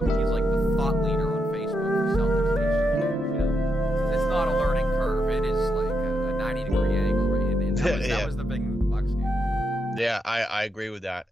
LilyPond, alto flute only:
\new Staff \with { instrumentName = "Alto flute" } { \time 4/4 \key d \minor \tempo 4 = 72 bes'4 a'4 g'8 bes'8 d''8 r8 | c''2 a'4 c''4 | c''4. r4. g''4 | }